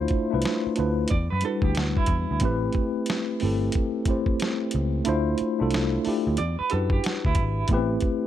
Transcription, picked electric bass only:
0, 0, Header, 1, 3, 480
1, 0, Start_track
1, 0, Key_signature, 0, "minor"
1, 0, Tempo, 659341
1, 1760, Time_signature, 4, 2, 24, 8
1, 6015, End_track
2, 0, Start_track
2, 0, Title_t, "Picked electric bass"
2, 0, Program_c, 0, 34
2, 246, Note_on_c, 0, 36, 89
2, 314, Note_off_c, 0, 36, 0
2, 574, Note_on_c, 0, 38, 97
2, 762, Note_off_c, 0, 38, 0
2, 818, Note_on_c, 0, 40, 80
2, 930, Note_off_c, 0, 40, 0
2, 965, Note_on_c, 0, 42, 99
2, 1033, Note_off_c, 0, 42, 0
2, 1186, Note_on_c, 0, 38, 92
2, 1262, Note_off_c, 0, 38, 0
2, 1293, Note_on_c, 0, 38, 90
2, 1407, Note_off_c, 0, 38, 0
2, 1519, Note_on_c, 0, 40, 95
2, 1638, Note_off_c, 0, 40, 0
2, 1682, Note_on_c, 0, 38, 83
2, 1751, Note_off_c, 0, 38, 0
2, 1762, Note_on_c, 0, 33, 108
2, 1955, Note_off_c, 0, 33, 0
2, 2497, Note_on_c, 0, 31, 94
2, 2684, Note_off_c, 0, 31, 0
2, 3456, Note_on_c, 0, 37, 108
2, 3643, Note_off_c, 0, 37, 0
2, 3695, Note_on_c, 0, 38, 113
2, 3883, Note_off_c, 0, 38, 0
2, 4087, Note_on_c, 0, 36, 82
2, 4348, Note_off_c, 0, 36, 0
2, 4565, Note_on_c, 0, 38, 88
2, 4649, Note_off_c, 0, 38, 0
2, 4658, Note_on_c, 0, 40, 79
2, 4770, Note_off_c, 0, 40, 0
2, 4900, Note_on_c, 0, 42, 98
2, 5086, Note_off_c, 0, 42, 0
2, 5283, Note_on_c, 0, 38, 96
2, 5362, Note_on_c, 0, 32, 105
2, 5373, Note_off_c, 0, 38, 0
2, 5555, Note_off_c, 0, 32, 0
2, 5604, Note_on_c, 0, 33, 106
2, 5796, Note_off_c, 0, 33, 0
2, 6015, End_track
3, 0, Start_track
3, 0, Title_t, "Muted picked electric bass strokes"
3, 84, Note_on_c, 9, 29, 52
3, 157, Note_off_c, 9, 29, 0
3, 485, Note_on_c, 9, 29, 48
3, 558, Note_off_c, 9, 29, 0
3, 3939, Note_on_c, 9, 29, 49
3, 4012, Note_off_c, 9, 29, 0
3, 4419, Note_on_c, 9, 29, 47
3, 4492, Note_off_c, 9, 29, 0
3, 4809, Note_on_c, 9, 29, 46
3, 4882, Note_off_c, 9, 29, 0
3, 6015, End_track
0, 0, End_of_file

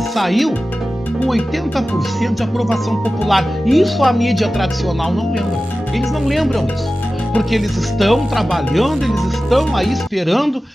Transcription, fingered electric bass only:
0, 0, Header, 1, 2, 480
1, 0, Start_track
1, 0, Key_signature, -3, "major"
1, 0, Tempo, 331126
1, 96, Time_signature, 4, 2, 24, 8
1, 14599, End_track
2, 0, Start_track
2, 0, Title_t, "Fingered electric bass"
2, 0, Program_c, 0, 33
2, 812, Note_on_c, 0, 34, 90
2, 1484, Note_off_c, 0, 34, 0
2, 1535, Note_on_c, 0, 39, 91
2, 2655, Note_off_c, 0, 39, 0
2, 2730, Note_on_c, 0, 43, 98
2, 3404, Note_off_c, 0, 43, 0
2, 3456, Note_on_c, 0, 44, 92
2, 4576, Note_off_c, 0, 44, 0
2, 4658, Note_on_c, 0, 39, 98
2, 5329, Note_off_c, 0, 39, 0
2, 5377, Note_on_c, 0, 43, 99
2, 6498, Note_off_c, 0, 43, 0
2, 6576, Note_on_c, 0, 36, 99
2, 7248, Note_off_c, 0, 36, 0
2, 7305, Note_on_c, 0, 41, 93
2, 8421, Note_off_c, 0, 41, 0
2, 8503, Note_on_c, 0, 36, 101
2, 9172, Note_off_c, 0, 36, 0
2, 9221, Note_on_c, 0, 30, 99
2, 10339, Note_off_c, 0, 30, 0
2, 10410, Note_on_c, 0, 34, 101
2, 11085, Note_off_c, 0, 34, 0
2, 11122, Note_on_c, 0, 32, 97
2, 12248, Note_off_c, 0, 32, 0
2, 12332, Note_on_c, 0, 39, 102
2, 13005, Note_off_c, 0, 39, 0
2, 13048, Note_on_c, 0, 37, 104
2, 14171, Note_off_c, 0, 37, 0
2, 14251, Note_on_c, 0, 41, 103
2, 14599, Note_off_c, 0, 41, 0
2, 14599, End_track
0, 0, End_of_file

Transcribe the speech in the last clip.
saiu com 80% de aprovação popular. Isso a mídia tradicional não lembra. Eles não lembram isso. Porque eles estão trabalhando, eles estão aí esperando